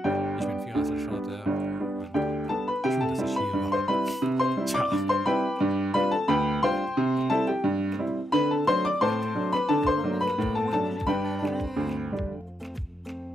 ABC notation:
X:1
M:2/4
L:1/16
Q:1/4=87
K:C
V:1 name="Upright piano"
[Gdg]8- | [Gdg]4 [Gdg]2 [Aa] [Bb] | [Gg] [Aa]2 [Bb]2 [cc'] [Bb]2- | [Bb] [cc']2 [dd']2 [cc'] [Bgb]2- |
[Bgb]2 [Bb] [Aa] [Bgb]2 [cgc']2- | [cgc']2 [Aa] [Gg] z4 | [Bb] [Aa] [cc'] [dd'] [cac']3 [Bb] | [Aa] [cc']2 [Bb]2 [Aa] [Aa]2 |
[Bgb]8 |]
V:2 name="Upright piano" clef=bass
[G,,,G,,]2 [G,B,D]2 [D,,D,]2 [G,B,D]2 | [G,,,G,,]2 [G,B,D]2 [D,,D,]2 [G,B,D]2 | C,2 [G,CE]2 G,,2 [G,CE]2 | C,2 [G,CE]2 G,,2 [G,CE]2 |
G,,2 [G,DF]2 D,,2 [G,DF]2 | C,2 [G,CE]2 G,,2 [G,CE]2 | D,2 [^F,A,D]2 A,,2 [F,A,D]2 | D,2 [^F,A,D]2 A,,2 [F,A,D]2 |
G,,2 [D,G,D]2 D,,2 [D,G,D]2 |]